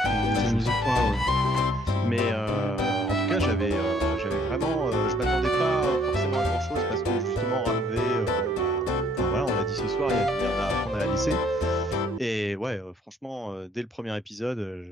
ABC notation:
X:1
M:4/4
L:1/8
Q:"Swing" 1/4=197
K:C
V:1 name="Violin"
g2 z2 b a2 b | c'2 z6 | z2 g2 e e d c | ^c4 z4 |
z2 ^f d3 c d | e f3 z4 | z8 | z8 |
z2 f d4 c- | c6 z2 |]
V:2 name="Clarinet"
z8 | z8 | D8 | E2 E A G F E G |
^F8 | G2 z2 A G F G | B2 A2 G2 B G | ^F2 A2 F2 A2 |
G6 z2 | E2 A4 G E |]
V:3 name="Steel-string acoustic guitar"
[D,G,B,DG] [B,DG] [D,G,B,DG] z [D,G,B,DG] z [D,G,B,DG] z | [C,G,CEG] [CEG] [C,G,CEG] z [C,G,CEG] z [C,G,CEG] z | [C,G,B,EG] z [C,G,B,EG] z [C,G,B,EG] z [C,G,B,EG] z | [^C,E,A,^CG] z [C,E,A,CG] z [C,E,A,CG] z [C,E,A,CG] z |
[D,A,C^FA] z [D,A,CFA] z [D,A,CFA] z [D,A,CFA] z | [D,F,B,DG] z [D,F,B,DG] z [D,F,B,DG] z [D,F,B,DG] z | [E,G,CEA] z [E,G,CEA] z [E,G,CEA] z [E,G,CEA] z | [D,A,C^FA] z [D,A,CFA] z [D,A,CFA] z [D,A,CFA] z |
[D,F,B,DG] z [D,F,B,DG] z [D,F,B,DG] z [D,F,B,DG] z | [C,E,G,CEA] z [C,E,G,CEA] z [C,E,G,CEA] z [C,E,G,CEA] z |]
V:4 name="Upright bass" clef=bass
G,,,2 G,,,2 A,,,2 B,,,2 | C,,4 G,,4 | C,2 A,,2 G,,2 F,,2 | E,,2 D,, z ^C,,2 B,,,2 |
A,,,2 B,,,2 C,,2 D,,2 | G,,2 E,,2 F,,2 G,,2 | A,,2 _B,,2 A,,2 E,,2 | D,,2 C,,2 B,,,2 A,,,2 |
G,,,2 F,,,2 G,,,2 B,,,2 | C,,2 D,,2 E,,2 G,,2 |]